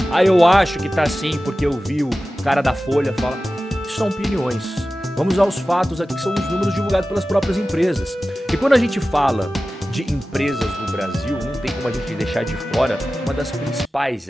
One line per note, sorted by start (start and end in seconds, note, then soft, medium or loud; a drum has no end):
0.00 0.11 A1 medium
0.00 0.11 A3 medium
0.00 0.54 A4 loud
0.13 closed hi-hat soft
0.13 cabasa soft
0.26 0.38 A2 loud
0.26 0.38 A3 medium
0.26 closed hi-hat medium
0.26 cabasa medium
0.39 0.47 A3 loud
0.39 closed hi-hat soft
0.39 cabasa soft
0.52 0.76 G1 loud
0.52 0.64 G3 medium
0.52 1.07 G4 loud
0.52 kick loud
0.52 closed hi-hat medium
0.52 cabasa soft
0.66 closed hi-hat soft
0.66 cabasa soft
0.79 0.91 G2 medium
0.79 0.84 D4 medium
0.79 closed hi-hat soft
0.79 cabasa medium
0.92 1.04 G2 loud
0.92 0.97 G4 medium
0.92 closed hi-hat soft
0.92 cabasa soft
1.06 1.17 G1 medium
1.06 1.18 G3 medium
1.06 1.85 A4 medium
1.06 kick loud
1.06 snare loud
1.06 closed hi-hat medium
1.06 cabasa soft
1.19 closed hi-hat soft
1.19 cabasa soft
1.32 1.44 G2 loud
1.32 1.40 G4 medium
1.32 closed hi-hat medium
1.32 cabasa medium
1.45 1.53 G3 loud
1.45 closed hi-hat soft
1.45 cabasa soft
1.59 1.70 G1 medium
1.59 1.71 G3 medium
1.59 kick loud
1.59 closed hi-hat medium
1.59 cabasa soft
1.72 closed hi-hat soft
1.72 cabasa soft
1.85 1.97 G2 medium
1.85 1.93 G3 loud
1.85 closed hi-hat medium
1.85 cabasa medium
1.99 2.03 G4 medium
1.99 closed hi-hat soft
1.99 cabasa soft
2.12 2.24 G1 loud
2.12 2.24 G3 medium
2.12 kick loud
2.12 snare loud
2.12 closed hi-hat medium
2.12 cabasa soft
2.25 closed hi-hat soft
2.25 cabasa soft
2.38 2.50 G2 loud
2.38 2.50 G3 medium
2.38 closed hi-hat medium
2.38 cabasa medium
2.52 2.60 G3 loud
2.52 closed hi-hat soft
2.52 cabasa soft
2.65 2.88 A1 loud
2.65 2.77 A3 medium
2.65 2.89 C5 loud
2.65 kick loud
2.65 closed hi-hat medium
2.65 cabasa soft
2.78 closed hi-hat soft
2.78 cabasa soft
2.91 3.03 A2 medium
2.91 2.96 E4 medium
2.91 3.16 A4 loud
2.91 cabasa medium
3.05 3.16 A2 medium
3.05 3.09 A4 medium
3.05 closed hi-hat soft
3.05 cabasa soft
3.18 3.30 A1 medium
3.18 3.30 A3 medium
3.18 3.46 G4 loud
3.18 kick loud
3.18 snare loud
3.18 closed hi-hat medium
3.18 cabasa soft
3.31 closed hi-hat soft
3.31 cabasa soft
3.44 3.56 A2 loud
3.44 3.70 A4 loud
3.44 3.52 A4 medium
3.44 closed hi-hat medium
3.44 cabasa medium
3.58 3.66 A3 loud
3.58 closed hi-hat soft
3.58 cabasa soft
3.71 3.83 A1 medium
3.71 3.83 A3 medium
3.71 4.47 A4 loud
3.71 kick loud
3.71 closed hi-hat medium
3.71 cabasa soft
3.84 closed hi-hat soft
3.84 cabasa soft
3.98 4.09 A2 medium
3.98 4.05 A3 loud
3.98 closed hi-hat medium
3.98 cabasa medium
4.11 4.16 A4 medium
4.11 closed hi-hat soft
4.11 cabasa soft
4.24 4.36 A1 medium
4.24 4.36 A3 medium
4.24 kick loud
4.24 snare loud
4.24 closed hi-hat medium
4.24 cabasa soft
4.38 closed hi-hat soft
4.38 cabasa soft
4.51 4.63 A2 loud
4.51 4.63 A3 medium
4.51 6.06 E4 loud
4.51 closed hi-hat medium
4.51 cabasa medium
4.64 4.72 A3 loud
4.64 closed hi-hat soft
4.64 cabasa soft
4.77 5.01 C2 loud
4.77 4.89 C4 medium
4.77 kick loud
4.77 closed hi-hat medium
4.77 cabasa soft
4.91 closed hi-hat soft
4.91 cabasa soft
5.04 5.16 C3 medium
5.04 5.09 G4 medium
5.04 closed hi-hat soft
5.04 cabasa medium
5.17 5.29 C3 medium
5.17 5.22 C5 medium
5.17 closed hi-hat soft
5.17 cabasa soft
5.30 5.42 C2 medium
5.30 5.42 C4 medium
5.30 kick loud
5.30 snare loud
5.30 closed hi-hat medium
5.30 cabasa soft
5.44 closed hi-hat soft
5.44 cabasa soft
5.57 5.69 C3 loud
5.57 5.65 C5 medium
5.57 closed hi-hat medium
5.57 cabasa medium
5.70 5.78 C4 loud
5.70 closed hi-hat soft
5.70 cabasa soft
5.83 5.95 C2 medium
5.83 5.95 C4 medium
5.83 kick loud
5.83 closed hi-hat loud
5.83 high tom medium
5.83 cabasa soft
5.97 closed hi-hat soft
5.97 high tom medium
5.97 cabasa soft
6.10 6.22 C3 loud
6.10 6.18 C4 loud
6.10 6.91 E5 loud
6.10 closed hi-hat medium
6.10 cabasa medium
6.23 6.28 C5 medium
6.23 closed hi-hat soft
6.23 mid tom medium
6.23 cabasa soft
6.36 6.60 C2 loud
6.36 6.48 C4 medium
6.36 kick loud
6.36 snare loud
6.36 closed hi-hat medium
6.36 mid tom medium
6.36 cabasa soft
6.50 closed hi-hat soft
6.50 cabasa soft
6.63 6.75 C3 medium
6.63 6.75 C4 medium
6.63 closed hi-hat medium
6.63 mid tom loud
6.63 cabasa medium
6.76 6.84 C4 loud
6.76 closed hi-hat soft
6.76 mid tom medium
6.76 cabasa soft
6.90 7.13 G1 medium
6.90 7.01 G3 medium
6.90 7.44 D5 loud
6.90 kick loud
6.90 closed hi-hat medium
6.90 riser medium
6.90 cabasa soft
7.03 closed hi-hat soft
7.16 7.28 G2 medium
7.16 7.21 D4 medium
7.16 cabasa medium
7.29 7.41 G2 medium
7.29 7.34 G4 medium
7.29 closed hi-hat soft
7.29 cabasa soft
7.43 7.55 G1 medium
7.43 7.55 G3 medium
7.43 7.95 B4 loud
7.43 kick loud
7.43 snare loud
7.43 closed hi-hat medium
7.43 cabasa soft
7.56 closed hi-hat soft
7.56 cabasa soft
7.69 7.81 G2 loud
7.69 7.77 G4 medium
7.69 closed hi-hat medium
7.69 cabasa medium
7.82 7.90 G3 loud
7.82 closed hi-hat soft
7.82 cabasa soft
7.96 8.08 G1 medium
7.96 8.08 G3 medium
7.96 8.45 B4 loud
7.96 kick loud
7.96 closed hi-hat medium
7.96 cabasa soft
8.09 closed hi-hat soft
8.09 cabasa soft
8.22 8.34 G2 medium
8.22 8.30 G3 loud
8.22 closed hi-hat medium
8.22 cabasa medium
8.36 8.40 G4 medium
8.36 closed hi-hat soft
8.36 cabasa soft
8.49 8.61 G1 loud
8.49 8.61 G3 medium
8.49 8.77 A4 medium
8.49 kick loud
8.49 snare loud
8.49 closed hi-hat medium
8.49 cabasa soft
8.62 closed hi-hat soft
8.75 8.87 G2 loud
8.75 8.87 G3 medium
8.75 9.01 G4 medium
8.75 closed hi-hat medium
8.75 cabasa medium
8.89 8.97 G3 loud
8.89 closed hi-hat soft
8.89 cabasa soft
9.02 9.26 G1 loud
9.02 9.14 G3 medium
9.02 10.04 G4 medium
9.02 kick loud
9.02 closed hi-hat medium
9.02 cabasa soft
9.15 closed hi-hat soft
9.15 cabasa soft
9.28 9.40 G2 medium
9.28 9.33 D4 medium
9.28 closed hi-hat soft
9.28 cabasa medium
9.42 9.54 G2 loud
9.42 9.47 G4 medium
9.42 closed hi-hat soft
9.42 cabasa soft
9.55 9.67 G1 medium
9.55 9.67 G3 medium
9.55 kick loud
9.55 snare loud
9.55 closed hi-hat loud
9.55 cabasa soft
9.68 closed hi-hat soft
9.68 cabasa soft
9.82 9.93 G2 loud
9.82 9.90 G4 medium
9.82 closed hi-hat medium
9.82 cabasa medium
9.95 10.03 G3 loud
9.95 closed hi-hat soft
9.95 cabasa soft
10.08 10.20 G1 medium
10.08 10.20 G3 medium
10.08 kick loud
10.08 closed hi-hat medium
10.08 cabasa soft
10.21 closed hi-hat soft
10.21 cabasa soft
10.35 10.47 G2 medium
10.35 10.43 G3 loud
10.35 11.11 E5 loud
10.35 closed hi-hat medium
10.35 cabasa medium
10.48 10.53 G4 medium
10.48 closed hi-hat soft
10.48 cabasa soft
10.61 10.73 G1 loud
10.61 10.73 G3 medium
10.61 kick loud
10.61 snare loud
10.61 closed hi-hat medium
10.61 cabasa soft
10.74 closed hi-hat soft
10.88 11.00 G2 loud
10.88 11.00 G3 medium
10.88 closed hi-hat medium
10.88 cabasa medium
11.01 11.09 G3 loud
11.01 closed hi-hat soft
11.01 cabasa soft
11.14 11.38 E2 loud
11.14 11.26 E3 medium
11.14 11.69 D5 loud
11.14 kick loud
11.14 closed hi-hat medium
11.14 cabasa soft
11.28 closed hi-hat soft
11.41 11.53 E1 medium
11.41 11.46 B3 medium
11.41 cabasa medium
11.54 11.66 E1 loud
11.54 11.59 E4 medium
11.54 closed hi-hat soft
11.54 cabasa soft
11.67 11.79 E2 medium
11.67 11.79 E3 medium
11.67 12.20 B4 loud
11.67 kick loud
11.67 snare loud
11.67 closed hi-hat medium
11.67 cabasa soft
11.81 closed hi-hat soft
11.81 cabasa soft
11.94 12.06 E1 loud
11.94 12.02 E4 medium
11.94 closed hi-hat medium
11.94 cabasa medium
12.07 12.15 E3 loud
12.07 closed hi-hat soft
12.07 cabasa soft
12.21 12.32 E2 loud
12.21 12.32 E3 medium
12.21 12.75 B4 loud
12.21 kick loud
12.21 closed hi-hat medium
12.21 cabasa soft
12.34 closed hi-hat soft
12.34 cabasa soft
12.47 12.59 E1 medium
12.47 12.55 E3 loud
12.47 closed hi-hat medium
12.47 cabasa medium
12.60 12.65 E4 medium
12.60 closed hi-hat soft
12.60 cabasa soft
12.74 12.85 E2 loud
12.74 12.86 E3 medium
12.74 13.02 D5 loud
12.74 kick loud
12.74 snare loud
12.74 closed hi-hat medium
12.74 cabasa soft
12.87 closed hi-hat soft
13.00 13.12 E1 loud
13.00 13.12 E3 medium
13.00 13.26 C5 medium
13.00 closed hi-hat medium
13.00 cabasa medium
13.13 13.21 E3 loud
13.13 closed hi-hat soft
13.13 cabasa soft
13.27 13.50 B1 loud
13.27 13.39 B3 medium
13.27 13.85 D5 loud
13.27 kick loud
13.27 closed hi-hat medium
13.27 cabasa soft
13.40 closed hi-hat soft
13.40 cabasa soft
13.53 13.65 B2 medium
13.53 13.58 F4 medium
13.53 closed hi-hat soft
13.53 cabasa medium
13.66 13.78 B2 medium
13.66 13.71 B4 medium
13.66 closed hi-hat soft
13.66 cabasa soft
13.80 13.85 B1 medium
13.80 13.85 B3 medium
13.80 kick loud
13.80 snare loud
13.80 closed hi-hat medium
13.80 cabasa soft